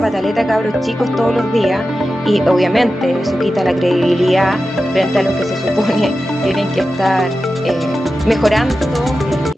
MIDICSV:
0, 0, Header, 1, 6, 480
1, 0, Start_track
1, 0, Key_signature, -1, "minor"
1, 0, Tempo, 504202
1, 1908, Time_signature, 4, 2, 24, 8
1, 9070, End_track
2, 0, Start_track
2, 0, Title_t, "Felt piano"
2, 0, Program_c, 0, 0
2, 358, Note_on_c, 0, 60, 70
2, 358, Note_on_c, 0, 65, 61
2, 359, Note_on_c, 0, 74, 78
2, 422, Note_off_c, 0, 60, 0
2, 422, Note_off_c, 0, 65, 0
2, 423, Note_off_c, 0, 74, 0
2, 705, Note_on_c, 0, 65, 76
2, 706, Note_on_c, 0, 60, 84
2, 706, Note_on_c, 0, 74, 92
2, 784, Note_off_c, 0, 65, 0
2, 785, Note_off_c, 0, 60, 0
2, 785, Note_off_c, 0, 74, 0
2, 1185, Note_on_c, 0, 65, 65
2, 1185, Note_on_c, 0, 74, 79
2, 1187, Note_on_c, 0, 60, 70
2, 1311, Note_off_c, 0, 60, 0
2, 1311, Note_off_c, 0, 65, 0
2, 1311, Note_off_c, 0, 74, 0
2, 1558, Note_on_c, 0, 60, 72
2, 1558, Note_on_c, 0, 74, 78
2, 1559, Note_on_c, 0, 65, 62
2, 1622, Note_off_c, 0, 60, 0
2, 1623, Note_off_c, 0, 65, 0
2, 1623, Note_off_c, 0, 74, 0
2, 1904, Note_on_c, 0, 60, 69
2, 1905, Note_on_c, 0, 74, 79
2, 1906, Note_on_c, 0, 65, 68
2, 1984, Note_off_c, 0, 60, 0
2, 1984, Note_off_c, 0, 65, 0
2, 1984, Note_off_c, 0, 74, 0
2, 2278, Note_on_c, 0, 65, 64
2, 2278, Note_on_c, 0, 74, 77
2, 2279, Note_on_c, 0, 60, 70
2, 2342, Note_off_c, 0, 65, 0
2, 2342, Note_off_c, 0, 74, 0
2, 2343, Note_off_c, 0, 60, 0
2, 2626, Note_on_c, 0, 60, 86
2, 2626, Note_on_c, 0, 74, 91
2, 2627, Note_on_c, 0, 65, 81
2, 2704, Note_off_c, 0, 60, 0
2, 2704, Note_off_c, 0, 74, 0
2, 2705, Note_off_c, 0, 65, 0
2, 3107, Note_on_c, 0, 60, 73
2, 3107, Note_on_c, 0, 65, 66
2, 3107, Note_on_c, 0, 74, 79
2, 3232, Note_off_c, 0, 60, 0
2, 3232, Note_off_c, 0, 65, 0
2, 3232, Note_off_c, 0, 74, 0
2, 3478, Note_on_c, 0, 74, 77
2, 3479, Note_on_c, 0, 60, 68
2, 3479, Note_on_c, 0, 65, 64
2, 3542, Note_off_c, 0, 74, 0
2, 3543, Note_off_c, 0, 60, 0
2, 3543, Note_off_c, 0, 65, 0
2, 3827, Note_on_c, 0, 74, 82
2, 3828, Note_on_c, 0, 60, 75
2, 3828, Note_on_c, 0, 65, 66
2, 3905, Note_off_c, 0, 74, 0
2, 3906, Note_off_c, 0, 60, 0
2, 3906, Note_off_c, 0, 65, 0
2, 4198, Note_on_c, 0, 60, 69
2, 4198, Note_on_c, 0, 65, 63
2, 4198, Note_on_c, 0, 74, 78
2, 4262, Note_off_c, 0, 60, 0
2, 4262, Note_off_c, 0, 65, 0
2, 4262, Note_off_c, 0, 74, 0
2, 4545, Note_on_c, 0, 60, 85
2, 4546, Note_on_c, 0, 65, 79
2, 4546, Note_on_c, 0, 74, 92
2, 4624, Note_off_c, 0, 60, 0
2, 4624, Note_off_c, 0, 74, 0
2, 4625, Note_off_c, 0, 65, 0
2, 5028, Note_on_c, 0, 60, 73
2, 5028, Note_on_c, 0, 65, 68
2, 5029, Note_on_c, 0, 74, 82
2, 5152, Note_off_c, 0, 60, 0
2, 5152, Note_off_c, 0, 65, 0
2, 5153, Note_off_c, 0, 74, 0
2, 5400, Note_on_c, 0, 65, 65
2, 5401, Note_on_c, 0, 60, 70
2, 5401, Note_on_c, 0, 74, 76
2, 5464, Note_off_c, 0, 60, 0
2, 5464, Note_off_c, 0, 65, 0
2, 5464, Note_off_c, 0, 74, 0
2, 5749, Note_on_c, 0, 60, 77
2, 5749, Note_on_c, 0, 74, 82
2, 5750, Note_on_c, 0, 65, 68
2, 5826, Note_off_c, 0, 60, 0
2, 5826, Note_off_c, 0, 65, 0
2, 5826, Note_off_c, 0, 74, 0
2, 6120, Note_on_c, 0, 60, 70
2, 6120, Note_on_c, 0, 65, 66
2, 6120, Note_on_c, 0, 74, 79
2, 6183, Note_off_c, 0, 60, 0
2, 6183, Note_off_c, 0, 74, 0
2, 6184, Note_off_c, 0, 65, 0
2, 6466, Note_on_c, 0, 65, 75
2, 6468, Note_on_c, 0, 60, 86
2, 6468, Note_on_c, 0, 74, 88
2, 6545, Note_off_c, 0, 60, 0
2, 6545, Note_off_c, 0, 65, 0
2, 6545, Note_off_c, 0, 74, 0
2, 7321, Note_on_c, 0, 60, 88
2, 7322, Note_on_c, 0, 65, 78
2, 7322, Note_on_c, 0, 74, 98
2, 7642, Note_off_c, 0, 60, 0
2, 7643, Note_off_c, 0, 65, 0
2, 7643, Note_off_c, 0, 74, 0
2, 7667, Note_on_c, 0, 60, 66
2, 7667, Note_on_c, 0, 64, 71
2, 7667, Note_on_c, 0, 74, 84
2, 7668, Note_on_c, 0, 50, 75
2, 7745, Note_off_c, 0, 50, 0
2, 7745, Note_off_c, 0, 60, 0
2, 7745, Note_off_c, 0, 64, 0
2, 7745, Note_off_c, 0, 74, 0
2, 8041, Note_on_c, 0, 50, 70
2, 8041, Note_on_c, 0, 64, 62
2, 8042, Note_on_c, 0, 60, 64
2, 8042, Note_on_c, 0, 74, 74
2, 8104, Note_off_c, 0, 50, 0
2, 8104, Note_off_c, 0, 60, 0
2, 8104, Note_off_c, 0, 64, 0
2, 8104, Note_off_c, 0, 74, 0
2, 8387, Note_on_c, 0, 64, 77
2, 8388, Note_on_c, 0, 50, 83
2, 8388, Note_on_c, 0, 60, 79
2, 8388, Note_on_c, 0, 74, 94
2, 8465, Note_off_c, 0, 50, 0
2, 8465, Note_off_c, 0, 64, 0
2, 8466, Note_off_c, 0, 60, 0
2, 8466, Note_off_c, 0, 74, 0
2, 8867, Note_on_c, 0, 60, 66
2, 8867, Note_on_c, 0, 64, 67
2, 8868, Note_on_c, 0, 50, 69
2, 8868, Note_on_c, 0, 74, 79
2, 8992, Note_off_c, 0, 50, 0
2, 8992, Note_off_c, 0, 60, 0
2, 8992, Note_off_c, 0, 64, 0
2, 8992, Note_off_c, 0, 74, 0
2, 9070, End_track
3, 0, Start_track
3, 0, Title_t, "Synth pluck"
3, 0, Program_c, 1, 84
3, 0, Note_on_c, 1, 62, 82
3, 106, Note_off_c, 1, 62, 0
3, 225, Note_on_c, 1, 62, 77
3, 352, Note_off_c, 1, 62, 0
3, 464, Note_on_c, 1, 62, 85
3, 585, Note_off_c, 1, 62, 0
3, 706, Note_on_c, 1, 72, 76
3, 778, Note_off_c, 1, 72, 0
3, 948, Note_on_c, 1, 60, 79
3, 1067, Note_off_c, 1, 60, 0
3, 1078, Note_on_c, 1, 67, 75
3, 1182, Note_off_c, 1, 67, 0
3, 1320, Note_on_c, 1, 69, 100
3, 1417, Note_off_c, 1, 69, 0
3, 1560, Note_on_c, 1, 74, 73
3, 1662, Note_off_c, 1, 74, 0
3, 1800, Note_on_c, 1, 62, 69
3, 1858, Note_off_c, 1, 62, 0
3, 1908, Note_on_c, 1, 62, 80
3, 2027, Note_off_c, 1, 62, 0
3, 2147, Note_on_c, 1, 62, 74
3, 2273, Note_off_c, 1, 62, 0
3, 2386, Note_on_c, 1, 62, 83
3, 2506, Note_off_c, 1, 62, 0
3, 2628, Note_on_c, 1, 72, 76
3, 2699, Note_off_c, 1, 72, 0
3, 2866, Note_on_c, 1, 60, 81
3, 2985, Note_off_c, 1, 60, 0
3, 3000, Note_on_c, 1, 67, 75
3, 3102, Note_off_c, 1, 67, 0
3, 3241, Note_on_c, 1, 69, 99
3, 3337, Note_off_c, 1, 69, 0
3, 3481, Note_on_c, 1, 74, 74
3, 3583, Note_off_c, 1, 74, 0
3, 3723, Note_on_c, 1, 62, 69
3, 3780, Note_off_c, 1, 62, 0
3, 3831, Note_on_c, 1, 62, 79
3, 3948, Note_off_c, 1, 62, 0
3, 4070, Note_on_c, 1, 62, 76
3, 4194, Note_off_c, 1, 62, 0
3, 4309, Note_on_c, 1, 62, 87
3, 4427, Note_off_c, 1, 62, 0
3, 4549, Note_on_c, 1, 72, 72
3, 4619, Note_off_c, 1, 72, 0
3, 4788, Note_on_c, 1, 60, 82
3, 4907, Note_off_c, 1, 60, 0
3, 4919, Note_on_c, 1, 67, 75
3, 5022, Note_off_c, 1, 67, 0
3, 5160, Note_on_c, 1, 69, 101
3, 5257, Note_off_c, 1, 69, 0
3, 5402, Note_on_c, 1, 74, 74
3, 5503, Note_off_c, 1, 74, 0
3, 5641, Note_on_c, 1, 62, 70
3, 5698, Note_off_c, 1, 62, 0
3, 5748, Note_on_c, 1, 62, 78
3, 5867, Note_off_c, 1, 62, 0
3, 5989, Note_on_c, 1, 62, 73
3, 6114, Note_off_c, 1, 62, 0
3, 6230, Note_on_c, 1, 62, 90
3, 6348, Note_off_c, 1, 62, 0
3, 6470, Note_on_c, 1, 72, 74
3, 6540, Note_off_c, 1, 72, 0
3, 6712, Note_on_c, 1, 60, 81
3, 6829, Note_off_c, 1, 60, 0
3, 6841, Note_on_c, 1, 67, 75
3, 6943, Note_off_c, 1, 67, 0
3, 7080, Note_on_c, 1, 69, 101
3, 7177, Note_off_c, 1, 69, 0
3, 7321, Note_on_c, 1, 74, 75
3, 7423, Note_off_c, 1, 74, 0
3, 7560, Note_on_c, 1, 62, 68
3, 7618, Note_off_c, 1, 62, 0
3, 7668, Note_on_c, 1, 62, 81
3, 7787, Note_off_c, 1, 62, 0
3, 7907, Note_on_c, 1, 62, 74
3, 8033, Note_off_c, 1, 62, 0
3, 8150, Note_on_c, 1, 62, 82
3, 8268, Note_off_c, 1, 62, 0
3, 8389, Note_on_c, 1, 72, 72
3, 8460, Note_off_c, 1, 72, 0
3, 8628, Note_on_c, 1, 60, 84
3, 8747, Note_off_c, 1, 60, 0
3, 8762, Note_on_c, 1, 67, 77
3, 8863, Note_off_c, 1, 67, 0
3, 8998, Note_on_c, 1, 69, 104
3, 9070, Note_off_c, 1, 69, 0
3, 9070, End_track
4, 0, Start_track
4, 0, Title_t, "String section"
4, 0, Program_c, 2, 48
4, 0, Note_on_c, 2, 48, 72
4, 0, Note_on_c, 2, 53, 66
4, 0, Note_on_c, 2, 57, 68
4, 0, Note_on_c, 2, 62, 79
4, 3787, Note_off_c, 2, 62, 0
4, 3827, Note_on_c, 2, 76, 80
4, 7625, Note_off_c, 2, 57, 0
4, 7627, Note_off_c, 2, 48, 0
4, 7627, Note_off_c, 2, 53, 0
4, 7629, Note_off_c, 2, 76, 0
4, 7672, Note_on_c, 2, 38, 72
4, 7672, Note_on_c, 2, 52, 67
4, 7673, Note_on_c, 2, 48, 65
4, 7673, Note_on_c, 2, 62, 81
4, 7674, Note_on_c, 2, 55, 68
4, 9070, Note_off_c, 2, 38, 0
4, 9070, Note_off_c, 2, 48, 0
4, 9070, Note_off_c, 2, 52, 0
4, 9070, Note_off_c, 2, 55, 0
4, 9070, Note_off_c, 2, 62, 0
4, 9070, End_track
5, 0, Start_track
5, 0, Title_t, "Djembe"
5, 7805, Note_on_c, 9, 63, 61
5, 7900, Note_off_c, 9, 63, 0
5, 8282, Note_on_c, 9, 63, 88
5, 8377, Note_off_c, 9, 63, 0
5, 8523, Note_on_c, 9, 62, 65
5, 8618, Note_off_c, 9, 62, 0
5, 8633, Note_on_c, 9, 63, 67
5, 8728, Note_off_c, 9, 63, 0
5, 9070, End_track
6, 0, Start_track
6, 0, Title_t, "Drums"
6, 227, Note_on_c, 9, 82, 50
6, 322, Note_off_c, 9, 82, 0
6, 360, Note_on_c, 9, 82, 86
6, 456, Note_off_c, 9, 82, 0
6, 466, Note_on_c, 9, 82, 47
6, 561, Note_off_c, 9, 82, 0
6, 600, Note_on_c, 9, 82, 51
6, 695, Note_off_c, 9, 82, 0
6, 708, Note_on_c, 9, 82, 90
6, 803, Note_off_c, 9, 82, 0
6, 839, Note_on_c, 9, 82, 50
6, 934, Note_off_c, 9, 82, 0
6, 1667, Note_on_c, 9, 82, 90
6, 1762, Note_off_c, 9, 82, 0
6, 1908, Note_on_c, 9, 82, 92
6, 2003, Note_off_c, 9, 82, 0
6, 2282, Note_on_c, 9, 82, 92
6, 2377, Note_off_c, 9, 82, 0
6, 2392, Note_on_c, 9, 82, 51
6, 2488, Note_off_c, 9, 82, 0
6, 2523, Note_on_c, 9, 82, 53
6, 2618, Note_off_c, 9, 82, 0
6, 2630, Note_on_c, 9, 82, 97
6, 2726, Note_off_c, 9, 82, 0
6, 2764, Note_on_c, 9, 82, 51
6, 2859, Note_off_c, 9, 82, 0
6, 2870, Note_on_c, 9, 82, 88
6, 2965, Note_off_c, 9, 82, 0
6, 3004, Note_on_c, 9, 82, 50
6, 3099, Note_off_c, 9, 82, 0
6, 3113, Note_on_c, 9, 82, 52
6, 3209, Note_off_c, 9, 82, 0
6, 3244, Note_on_c, 9, 82, 55
6, 3339, Note_off_c, 9, 82, 0
6, 3352, Note_on_c, 9, 82, 89
6, 3447, Note_off_c, 9, 82, 0
6, 3484, Note_on_c, 9, 82, 53
6, 3579, Note_off_c, 9, 82, 0
6, 3591, Note_on_c, 9, 82, 91
6, 3686, Note_off_c, 9, 82, 0
6, 3832, Note_on_c, 9, 82, 93
6, 3928, Note_off_c, 9, 82, 0
6, 3965, Note_on_c, 9, 82, 54
6, 4060, Note_off_c, 9, 82, 0
6, 4073, Note_on_c, 9, 82, 50
6, 4168, Note_off_c, 9, 82, 0
6, 4205, Note_on_c, 9, 82, 96
6, 4300, Note_off_c, 9, 82, 0
6, 4315, Note_on_c, 9, 82, 49
6, 4410, Note_off_c, 9, 82, 0
6, 4445, Note_on_c, 9, 82, 54
6, 4541, Note_off_c, 9, 82, 0
6, 4550, Note_on_c, 9, 82, 94
6, 4645, Note_off_c, 9, 82, 0
6, 4683, Note_on_c, 9, 82, 52
6, 4778, Note_off_c, 9, 82, 0
6, 4792, Note_on_c, 9, 82, 96
6, 4888, Note_off_c, 9, 82, 0
6, 4923, Note_on_c, 9, 82, 54
6, 5018, Note_off_c, 9, 82, 0
6, 5030, Note_on_c, 9, 82, 53
6, 5126, Note_off_c, 9, 82, 0
6, 5165, Note_on_c, 9, 82, 52
6, 5260, Note_off_c, 9, 82, 0
6, 5271, Note_on_c, 9, 82, 87
6, 5366, Note_off_c, 9, 82, 0
6, 5402, Note_on_c, 9, 82, 51
6, 5497, Note_off_c, 9, 82, 0
6, 5511, Note_on_c, 9, 82, 89
6, 5607, Note_off_c, 9, 82, 0
6, 5644, Note_on_c, 9, 82, 53
6, 5740, Note_off_c, 9, 82, 0
6, 5754, Note_on_c, 9, 82, 86
6, 5849, Note_off_c, 9, 82, 0
6, 5886, Note_on_c, 9, 82, 52
6, 5981, Note_off_c, 9, 82, 0
6, 5996, Note_on_c, 9, 82, 49
6, 6091, Note_off_c, 9, 82, 0
6, 6127, Note_on_c, 9, 82, 94
6, 6223, Note_off_c, 9, 82, 0
6, 6234, Note_on_c, 9, 82, 49
6, 6329, Note_off_c, 9, 82, 0
6, 6367, Note_on_c, 9, 82, 52
6, 6462, Note_off_c, 9, 82, 0
6, 6475, Note_on_c, 9, 82, 95
6, 6570, Note_off_c, 9, 82, 0
6, 6607, Note_on_c, 9, 82, 51
6, 6702, Note_off_c, 9, 82, 0
6, 6715, Note_on_c, 9, 82, 88
6, 6810, Note_off_c, 9, 82, 0
6, 6846, Note_on_c, 9, 82, 52
6, 6942, Note_off_c, 9, 82, 0
6, 6955, Note_on_c, 9, 82, 52
6, 7050, Note_off_c, 9, 82, 0
6, 7087, Note_on_c, 9, 82, 54
6, 7183, Note_off_c, 9, 82, 0
6, 7192, Note_on_c, 9, 82, 87
6, 7287, Note_off_c, 9, 82, 0
6, 7326, Note_on_c, 9, 82, 50
6, 7421, Note_off_c, 9, 82, 0
6, 7434, Note_on_c, 9, 82, 90
6, 7529, Note_off_c, 9, 82, 0
6, 7565, Note_on_c, 9, 82, 52
6, 7660, Note_off_c, 9, 82, 0
6, 7675, Note_on_c, 9, 82, 85
6, 7770, Note_off_c, 9, 82, 0
6, 7799, Note_on_c, 9, 62, 46
6, 7808, Note_on_c, 9, 82, 50
6, 7894, Note_off_c, 9, 62, 0
6, 7903, Note_off_c, 9, 82, 0
6, 7915, Note_on_c, 9, 82, 51
6, 8010, Note_off_c, 9, 82, 0
6, 8039, Note_on_c, 9, 62, 36
6, 8047, Note_on_c, 9, 82, 93
6, 8135, Note_off_c, 9, 62, 0
6, 8142, Note_off_c, 9, 82, 0
6, 8151, Note_on_c, 9, 64, 88
6, 8152, Note_on_c, 9, 82, 51
6, 8246, Note_off_c, 9, 64, 0
6, 8247, Note_off_c, 9, 82, 0
6, 8281, Note_on_c, 9, 62, 41
6, 8286, Note_on_c, 9, 82, 51
6, 8377, Note_off_c, 9, 62, 0
6, 8381, Note_off_c, 9, 82, 0
6, 8394, Note_on_c, 9, 82, 93
6, 8396, Note_on_c, 9, 63, 92
6, 8490, Note_off_c, 9, 82, 0
6, 8492, Note_off_c, 9, 63, 0
6, 8524, Note_on_c, 9, 82, 51
6, 8619, Note_off_c, 9, 82, 0
6, 8629, Note_on_c, 9, 62, 36
6, 8631, Note_on_c, 9, 82, 86
6, 8724, Note_off_c, 9, 62, 0
6, 8727, Note_off_c, 9, 82, 0
6, 8761, Note_on_c, 9, 64, 87
6, 8764, Note_on_c, 9, 82, 47
6, 8856, Note_off_c, 9, 64, 0
6, 8859, Note_off_c, 9, 82, 0
6, 8872, Note_on_c, 9, 82, 47
6, 8877, Note_on_c, 9, 62, 45
6, 8967, Note_off_c, 9, 82, 0
6, 8972, Note_off_c, 9, 62, 0
6, 9006, Note_on_c, 9, 63, 60
6, 9007, Note_on_c, 9, 82, 53
6, 9070, Note_off_c, 9, 63, 0
6, 9070, Note_off_c, 9, 82, 0
6, 9070, End_track
0, 0, End_of_file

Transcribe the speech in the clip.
pataleta cabros chicos todos los días, y obviamente eso quita la credibilidad frente a los que se supone tienen que estar... Eh, mejorando eh,